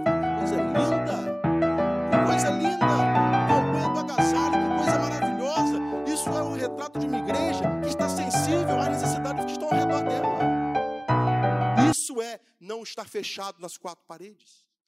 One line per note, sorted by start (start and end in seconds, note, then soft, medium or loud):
0.06 0.35 E2 medium
0.06 0.35 E3 loud
0.06 0.23 E5 loud
0.23 0.57 F#5 medium
0.41 0.59 G3 medium
0.41 0.60 B3 medium
0.41 0.60 E4 medium
0.58 0.75 E5 medium
0.74 1.04 B1 medium
0.74 1.04 B2 medium
0.74 0.92 D5 loud
0.92 1.26 E5 loud
1.09 1.28 G3 medium
1.09 1.28 B3 medium
1.09 1.29 E4 medium
1.26 1.61 D5 medium
1.44 1.73 E2 loud
1.44 1.73 E3 loud
1.62 1.79 E5 loud
1.78 1.97 G3 medium
1.78 1.97 B3 medium
1.78 1.98 E4 medium
1.78 2.12 D5 loud
2.12 2.42 B1 loud
2.12 2.42 B2 loud
2.12 2.30 E5 loud
2.29 2.64 F#5 loud
2.47 2.66 G3 medium
2.47 2.66 B3 medium
2.47 2.67 E4 medium
2.64 2.81 G5 medium
2.81 3.10 B1 loud
2.81 3.10 B2 loud
2.81 2.98 B5 loud
2.99 3.16 F#5 loud
3.15 3.34 F#3 medium
3.15 3.35 B3 medium
3.15 3.35 D#4 medium
3.15 3.32 A5 loud
3.33 3.50 G5 loud
3.49 3.79 F#1 loud
3.49 3.79 F#2 medium
3.49 3.84 A5 loud
3.84 4.03 F#3 medium
3.84 4.03 B3 medium
3.84 4.04 D#4 medium
3.84 4.18 B5 loud
4.18 4.47 E2 loud
4.18 4.47 E3 loud
4.18 4.35 G5 loud
4.36 4.53 B5 loud
4.53 4.72 G3 medium
4.53 4.72 B3 medium
4.53 4.73 E4 medium
4.53 4.70 G5 loud
4.71 4.88 F#5 medium
4.87 5.17 B1 loud
4.87 5.17 B2 medium
4.87 5.22 E5 loud
5.22 5.41 G3 medium
5.22 5.41 B3 medium
5.22 5.42 E4 medium
5.22 5.56 G5 medium
5.56 5.86 D2 medium
5.56 5.86 D3 medium
5.56 7.12 A5 loud
5.92 6.10 A3 medium
5.92 6.11 D4 soft
5.92 6.11 F#4 medium
6.26 6.56 A1 medium
6.26 6.55 A2 medium
6.61 6.80 A3 soft
6.61 6.80 D4 soft
6.61 6.81 F#4 soft
6.95 7.24 D2 medium
6.95 7.24 D3 medium
7.13 7.30 G5 medium
7.29 7.55 F#2 medium
7.29 7.55 F#3 medium
7.29 7.47 E5 medium
7.47 7.64 F#5 medium
7.64 7.90 E2 medium
7.64 7.90 E3 medium
7.64 7.81 E5 medium
7.82 7.99 D5 medium
7.99 8.25 F#2 medium
7.99 8.25 F#3 medium
7.99 8.16 E5 medium
8.17 8.34 F#5 medium
8.34 8.63 G1 medium
8.34 8.63 G2 medium
8.34 8.51 G5 loud
8.51 8.69 D5 medium
8.68 8.88 B3 medium
8.68 8.88 D4 soft
8.68 8.88 G4 medium
8.68 8.86 F#5 medium
8.86 9.03 E5 medium
9.03 9.33 D2 medium
9.03 9.32 D3 medium
9.03 9.37 F#5 medium
9.38 9.57 B3 soft
9.38 9.57 D4 soft
9.38 9.57 G4 medium
9.38 9.72 G5 medium
9.71 10.01 A1 medium
9.71 10.01 A2 medium
9.71 9.89 F#5 loud
9.89 10.06 E5 medium
10.06 10.25 A3 medium
10.06 10.25 D4 medium
10.06 10.26 C5 medium
10.06 10.23 F#5 medium
10.24 10.41 A5 medium
10.40 10.70 D2 medium
10.40 10.69 D3 medium
10.40 10.75 F#5 loud
10.75 10.94 A3 medium
10.75 10.94 D4 soft
10.75 10.95 C5 medium
10.75 11.09 G5 medium
11.08 11.38 B1 medium
11.08 11.38 B2 medium
11.08 11.26 B5 loud
11.27 11.44 F#5 medium
11.43 11.62 G3 medium
11.43 11.63 D4 medium
11.43 11.63 B4 medium
11.43 11.60 G5 medium
11.61 11.78 F#5 medium
11.77 11.93 B1 medium
11.77 11.93 B2 medium
11.77 11.93 G5 loud